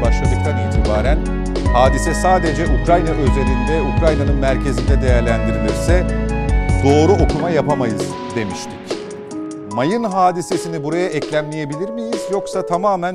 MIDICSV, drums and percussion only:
0, 0, Header, 1, 2, 480
1, 0, Start_track
1, 0, Tempo, 402685
1, 55, Time_signature, 4, 2, 24, 8
1, 15358, End_track
2, 0, Start_track
2, 0, Title_t, "Drums"
2, 54, Note_on_c, 9, 36, 127
2, 54, Note_on_c, 9, 42, 80
2, 173, Note_off_c, 9, 42, 0
2, 174, Note_off_c, 9, 36, 0
2, 294, Note_on_c, 9, 36, 96
2, 294, Note_on_c, 9, 42, 64
2, 295, Note_on_c, 9, 46, 83
2, 413, Note_off_c, 9, 36, 0
2, 414, Note_off_c, 9, 42, 0
2, 414, Note_off_c, 9, 46, 0
2, 414, Note_on_c, 9, 42, 62
2, 534, Note_off_c, 9, 42, 0
2, 534, Note_on_c, 9, 42, 78
2, 654, Note_off_c, 9, 42, 0
2, 895, Note_on_c, 9, 36, 95
2, 1012, Note_on_c, 9, 42, 91
2, 1014, Note_off_c, 9, 36, 0
2, 1014, Note_on_c, 9, 38, 120
2, 1132, Note_off_c, 9, 42, 0
2, 1133, Note_off_c, 9, 38, 0
2, 1133, Note_on_c, 9, 37, 103
2, 1253, Note_off_c, 9, 37, 0
2, 1255, Note_on_c, 9, 36, 98
2, 1374, Note_off_c, 9, 36, 0
2, 1497, Note_on_c, 9, 42, 74
2, 1616, Note_off_c, 9, 42, 0
2, 1737, Note_on_c, 9, 42, 76
2, 1853, Note_on_c, 9, 38, 103
2, 1857, Note_off_c, 9, 42, 0
2, 1973, Note_off_c, 9, 38, 0
2, 1974, Note_on_c, 9, 36, 124
2, 1974, Note_on_c, 9, 42, 81
2, 2093, Note_off_c, 9, 42, 0
2, 2094, Note_off_c, 9, 36, 0
2, 2214, Note_on_c, 9, 36, 97
2, 2215, Note_on_c, 9, 42, 78
2, 2333, Note_off_c, 9, 36, 0
2, 2334, Note_off_c, 9, 42, 0
2, 2455, Note_on_c, 9, 42, 71
2, 2574, Note_off_c, 9, 42, 0
2, 2933, Note_on_c, 9, 42, 91
2, 2935, Note_on_c, 9, 38, 118
2, 3052, Note_off_c, 9, 42, 0
2, 3054, Note_off_c, 9, 38, 0
2, 3174, Note_on_c, 9, 42, 80
2, 3175, Note_on_c, 9, 36, 99
2, 3293, Note_off_c, 9, 42, 0
2, 3294, Note_off_c, 9, 36, 0
2, 3418, Note_on_c, 9, 42, 74
2, 3537, Note_off_c, 9, 42, 0
2, 3658, Note_on_c, 9, 42, 73
2, 3777, Note_off_c, 9, 42, 0
2, 3895, Note_on_c, 9, 36, 127
2, 3895, Note_on_c, 9, 42, 82
2, 4014, Note_off_c, 9, 36, 0
2, 4014, Note_off_c, 9, 42, 0
2, 4134, Note_on_c, 9, 36, 95
2, 4135, Note_on_c, 9, 42, 75
2, 4253, Note_off_c, 9, 36, 0
2, 4255, Note_off_c, 9, 42, 0
2, 4375, Note_on_c, 9, 42, 81
2, 4494, Note_off_c, 9, 42, 0
2, 4735, Note_on_c, 9, 36, 92
2, 4853, Note_on_c, 9, 42, 92
2, 4855, Note_off_c, 9, 36, 0
2, 4855, Note_on_c, 9, 38, 123
2, 4972, Note_off_c, 9, 42, 0
2, 4974, Note_off_c, 9, 38, 0
2, 5095, Note_on_c, 9, 36, 97
2, 5214, Note_off_c, 9, 36, 0
2, 5337, Note_on_c, 9, 42, 76
2, 5456, Note_off_c, 9, 42, 0
2, 5577, Note_on_c, 9, 42, 74
2, 5694, Note_on_c, 9, 38, 104
2, 5697, Note_off_c, 9, 42, 0
2, 5813, Note_off_c, 9, 38, 0
2, 5815, Note_on_c, 9, 36, 127
2, 5815, Note_on_c, 9, 42, 80
2, 5934, Note_off_c, 9, 36, 0
2, 5934, Note_off_c, 9, 42, 0
2, 6054, Note_on_c, 9, 36, 96
2, 6055, Note_on_c, 9, 42, 81
2, 6173, Note_off_c, 9, 36, 0
2, 6174, Note_off_c, 9, 42, 0
2, 6295, Note_on_c, 9, 42, 73
2, 6414, Note_off_c, 9, 42, 0
2, 6773, Note_on_c, 9, 42, 91
2, 6775, Note_on_c, 9, 38, 116
2, 6892, Note_off_c, 9, 42, 0
2, 6894, Note_off_c, 9, 38, 0
2, 7014, Note_on_c, 9, 42, 81
2, 7015, Note_on_c, 9, 36, 99
2, 7133, Note_off_c, 9, 42, 0
2, 7134, Note_off_c, 9, 36, 0
2, 7257, Note_on_c, 9, 42, 74
2, 7376, Note_off_c, 9, 42, 0
2, 7498, Note_on_c, 9, 42, 74
2, 7617, Note_off_c, 9, 42, 0
2, 7734, Note_on_c, 9, 42, 84
2, 7735, Note_on_c, 9, 36, 127
2, 7853, Note_off_c, 9, 42, 0
2, 7854, Note_off_c, 9, 36, 0
2, 7974, Note_on_c, 9, 36, 98
2, 7974, Note_on_c, 9, 42, 63
2, 7975, Note_on_c, 9, 46, 80
2, 8093, Note_off_c, 9, 36, 0
2, 8093, Note_off_c, 9, 42, 0
2, 8094, Note_off_c, 9, 46, 0
2, 8095, Note_on_c, 9, 42, 61
2, 8214, Note_off_c, 9, 42, 0
2, 8215, Note_on_c, 9, 42, 81
2, 8334, Note_off_c, 9, 42, 0
2, 8575, Note_on_c, 9, 36, 93
2, 8693, Note_on_c, 9, 42, 95
2, 8695, Note_off_c, 9, 36, 0
2, 8695, Note_on_c, 9, 38, 120
2, 8812, Note_off_c, 9, 42, 0
2, 8814, Note_off_c, 9, 38, 0
2, 8814, Note_on_c, 9, 37, 102
2, 8933, Note_off_c, 9, 37, 0
2, 9177, Note_on_c, 9, 42, 76
2, 9296, Note_off_c, 9, 42, 0
2, 9418, Note_on_c, 9, 42, 72
2, 9534, Note_on_c, 9, 38, 103
2, 9537, Note_off_c, 9, 42, 0
2, 9653, Note_off_c, 9, 38, 0
2, 9655, Note_on_c, 9, 42, 80
2, 9774, Note_off_c, 9, 42, 0
2, 9895, Note_on_c, 9, 42, 78
2, 10014, Note_off_c, 9, 42, 0
2, 10135, Note_on_c, 9, 42, 69
2, 10254, Note_off_c, 9, 42, 0
2, 10613, Note_on_c, 9, 42, 88
2, 10615, Note_on_c, 9, 38, 117
2, 10732, Note_off_c, 9, 42, 0
2, 10734, Note_off_c, 9, 38, 0
2, 10854, Note_on_c, 9, 42, 78
2, 10973, Note_off_c, 9, 42, 0
2, 11098, Note_on_c, 9, 42, 72
2, 11217, Note_off_c, 9, 42, 0
2, 11338, Note_on_c, 9, 42, 72
2, 11457, Note_off_c, 9, 42, 0
2, 11575, Note_on_c, 9, 42, 80
2, 11694, Note_off_c, 9, 42, 0
2, 11815, Note_on_c, 9, 42, 71
2, 11935, Note_off_c, 9, 42, 0
2, 12055, Note_on_c, 9, 42, 79
2, 12174, Note_off_c, 9, 42, 0
2, 12533, Note_on_c, 9, 42, 88
2, 12535, Note_on_c, 9, 38, 115
2, 12652, Note_off_c, 9, 42, 0
2, 12654, Note_off_c, 9, 38, 0
2, 13017, Note_on_c, 9, 42, 73
2, 13137, Note_off_c, 9, 42, 0
2, 13258, Note_on_c, 9, 42, 72
2, 13374, Note_on_c, 9, 38, 101
2, 13377, Note_off_c, 9, 42, 0
2, 13493, Note_off_c, 9, 38, 0
2, 13495, Note_on_c, 9, 42, 80
2, 13614, Note_off_c, 9, 42, 0
2, 13735, Note_on_c, 9, 42, 79
2, 13854, Note_off_c, 9, 42, 0
2, 13975, Note_on_c, 9, 42, 74
2, 14094, Note_off_c, 9, 42, 0
2, 14453, Note_on_c, 9, 42, 92
2, 14455, Note_on_c, 9, 38, 120
2, 14572, Note_off_c, 9, 42, 0
2, 14574, Note_off_c, 9, 38, 0
2, 14694, Note_on_c, 9, 42, 79
2, 14813, Note_off_c, 9, 42, 0
2, 14937, Note_on_c, 9, 42, 75
2, 15057, Note_off_c, 9, 42, 0
2, 15178, Note_on_c, 9, 42, 73
2, 15297, Note_off_c, 9, 42, 0
2, 15358, End_track
0, 0, End_of_file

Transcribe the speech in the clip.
başladıktan itibaren hadise sadece Ukrayna özelinde, Ukrayna'nın merkezinde değerlendirilirse doğru okuma yapamayız demiştik. Mayın hadisesini buraya eklemleyebilir miyiz yoksa tamamen